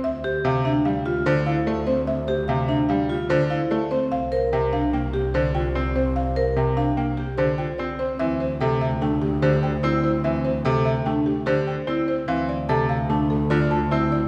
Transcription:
X:1
M:5/4
L:1/8
Q:1/4=147
K:Cmix
V:1 name="Marimba"
e c f e f G c f d c | e c f e f G c f d c | f c g f g G c g d c | f c g f g G c g d c |
e c g e g G c g d c | e c g e g G c g d c | f d a f a A d a e d |]
V:2 name="Vibraphone"
z G z D z F z E z C | z G z D z F z E z C | z B z D z G z F z C | z B z D z G z F z C |
C z A z D z G z E z | C z A z D z G z E z | C z A z D z F z E z |]
V:3 name="Grand piano" clef=bass
z2 C, z G, z D, z A, z | z2 C, z G, z D, z A, z | z2 C, z B, z D, z C z | z2 C, z B, z D, z C z |
E, z C, z A, z D, z C z | E, z C, z A, z D, z C z | E, z C, z A, z D, z C z |]
V:4 name="Double bass" clef=bass
D,,8- D,,2- | D,,8- D,,2 | C,,8- C,,2- | C,,8- C,,2 |
D,,8- D,,2- | D,,8- D,,2 | D,,8- D,,2 |]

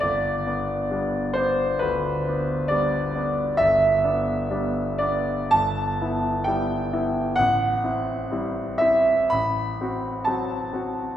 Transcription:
X:1
M:4/4
L:1/8
Q:1/4=65
K:G
V:1 name="Grand piano"
d3 c B2 d2 | e3 d a2 g2 | f3 e b2 a2 |]
V:2 name="Grand piano"
G,,, [B,D] [G,B,D] [B,D] D,, [B,D] [G,B,D] [B,D] | G,,, [B,D] [G,B,D] [B,D] G,,, [B,E] [G,B,E] [B,E] | A,,, [CE] [G,CE] [CE] A,,, [CF] [F,CF] [CF] |]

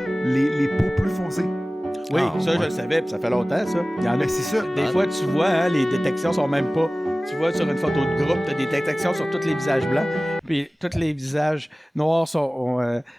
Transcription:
X:1
M:4/4
L:1/16
Q:1/4=92
K:Dmix
V:1 name="Clarinet"
A6 F4 z6 | z6 E2 F4 F4 | F6 E2 F4 A4 | A4 A4 G4 B4 |]
V:2 name="Nylon-string guitar"
[F,A,DF]4 [F,A,DF]2 [F,A,DF]2 [F,A,DF]3 [A,DF]3 [F,A,DF]2 | [F,A,DF]4 [F,A,DF]2 [F,A,DF]2 [F,A,DF]3 [A,DF]3 [F,A,DF]2 | [F,A,DF]4 [F,A,DF]2 [F,A,DF]2 [F,A,DF]3 [A,DF]3 [F,A,DF]2 | [E,,B,,E,G,EG]3 [E,G,EG]4 [E,G,EG]3 [E,G,EG]2 [E,G,EG]2 [E,G,EG]2 |]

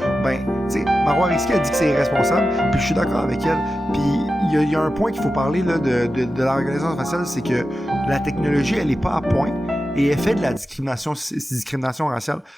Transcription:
X:1
M:3/4
L:1/16
Q:1/4=68
K:C
V:1 name="Grand piano"
d4 g f e d c d f e | f4 a4 g4 | f8 [f_a_d'_e']4 | g6 d2 e4 |]
V:2 name="Grand piano"
C,,2 [G,_B,FG]4 [G,B,FG]4 [G,B,FG]2 | C,,2 [G,_B,DG]4 [G,B,DG]4 [G,B,DG]2 | _D,,2 [F,_A,_D_E]4 [F,A,DE]4 [F,A,DE]2 | C,,2 [F,_B,DG]4 [F,B,DG]4 [F,B,DG]2 |]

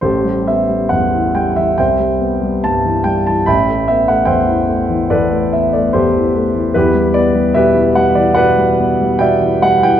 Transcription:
X:1
M:4/4
L:1/16
Q:1/4=72
K:Ador
V:1 name="Grand piano"
[GAc]2 e2 f2 g e [ceg]4 a2 g a | [egb]2 e f [ceg]4 [ABd]2 e d [GAc]4 | [EGB]2 d2 [GBe]2 f d [Bdf]4 [deg]2 f g |]
V:2 name="Grand piano" clef=bass
A,,, G, B, G, E,, E, G, E, C,, G, B, G, G,, E, G, E, | A,,, A, B, A, E,, E, A, E, E,, A, B, A, E,, E, A, E, | E,, G, B, G, B,, E, G, E, B,, G, B, G, B,, E, G, E, |]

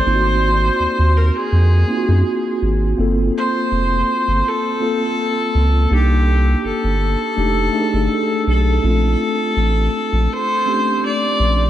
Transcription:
X:1
M:4/4
L:1/16
Q:"Swing 16ths" 1/4=82
K:Gdor
V:1 name="Viola"
c6 ^A ^G6- G z2 | z2 c6 A8 | G4 A8- A2 A2- | A8 c4 d4 |]
V:2 name="Tine electric piano"
[^A,^B,^DF^F]6 z4 [A,B,D=F^F]6 | [B,CFA]6 z4 [B,CFA]6 | [B,D_EG]6 z2 [A,DEG]2 [A,DE^GA]6 | [A,C^CDF]6 z4 [A,=C^CDG]6 |]
V:3 name="Analog synth bass" clef=bass
^G,,,4 ^D,, D,,2 z F,,2 z ^F,, z2 G,,,2 | G,,,2 z2 F,,,2 z G,,, z6 ^C,,2 | C,,4 G,,, G,,,2 z F,,,2 z G,,, z2 =B,,,2 | B,,,2 z2 A,,,2 z B,,, z6 B,,,2 |]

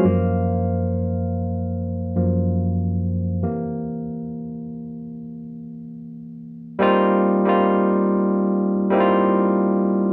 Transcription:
X:1
M:4/4
L:1/16
Q:"Swing 16ths" 1/4=71
K:Cmix
V:1 name="Tine electric piano"
[cf] z12 z3 | z16 | [K:Cdor] [G,B,CEF]3 [G,B,CEF]6 z [G,B,CE=EF]4- [G,B,C_E=EF] z |]
V:2 name="Tine electric piano" clef=bass
[_G,,F,B,]2 z8 [G,,F,B,]2 z4 | [C,E,B,]16 | [K:Cdor] z16 |]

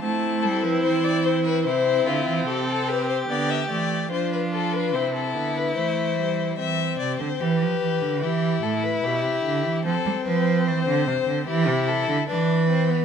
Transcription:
X:1
M:4/4
L:1/16
Q:1/4=74
K:Aphr
V:1 name="Violin"
a2 A =B c d c B c2 F2 G A B c | d e d2 c =B A B c A2 B c4 | [K:C] e2 d c B4 G2 A B G4 | A2 B2 c4 G2 A2 B4 |]
V:2 name="Violin"
C8 E4 A2 G2- | G4 F4 E8 | [K:C] C4 G4 E8 | C8 E4 D2 C B, |]
V:3 name="Viola"
E8 C8 | =B,2 A,2 D4 C2 B,2 A,2 G,2 | [K:C] z16 | z16 |]
V:4 name="Cello" clef=bass
A,2 G, F, E,4 C,2 D, E, C,4 | D,2 E,2 F,4 C,2 D,2 E,4 | [K:C] E,2 C, D, E, F, E, D, E,2 A,,2 B,, C, D, E, | F, G, F,2 E, D, C, D, E, C,2 D, E,4 |]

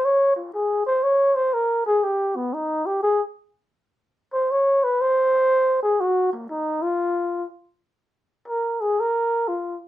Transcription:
X:1
M:4/4
L:1/8
Q:"Swing" 1/4=121
K:Bbm
V:1 name="Muted trumpet"
d F A c d c B A | =G _C E G A z3 | z c d _c =c3 A | G B, E F3 z2 |
z2 B A B2 F z |]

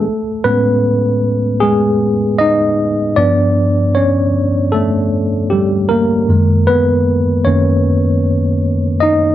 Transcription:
X:1
M:4/4
L:1/8
Q:"Swing 16ths" 1/4=77
K:F#dor
V:1 name="Tine electric piano"
[A,A] [B,B]3 [G,G]2 [Dd]2 | [=D=d]2 [Cc]2 [A,A]2 [=G,=G] [^A,^A]- | [^A,^A] [B,B]2 [Cc]4 [Dd] |]
V:2 name="Tine electric piano" clef=bass
z [A,,G,C]3 z4 | [=G,,=F,B,]3 z4 z | [F,,D,G,]3 [F,,D,^A,] z4 |]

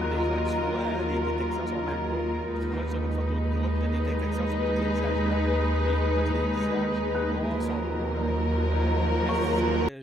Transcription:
X:1
M:4/4
L:1/8
Q:1/4=97
K:Ebm
V:1 name="Felt piano"
[Bg'c'']6 a'2- | a'4 z4 | z6 z g'- | g'4- g' z [dd']2 |]
V:2 name="Ambient pad"
[FBe]8 | [Ace]8- | [Ace]8 | [Beg]8 |]
V:3 name="Violin section"
B8 | c8- | c8 | B8 |]
V:4 name="Viola section" clef=bass
[G,F]8 | [A,E]8- | [A,E]8 | [F,G,]8 |]
V:5 name="Cello section" clef=bass
E,,8 | E,,8- | E,,8 | E,,8 |]
V:6 name="Double bass section" clef=bass
E,,8 | E,,8- | E,,8 | E,,8 |]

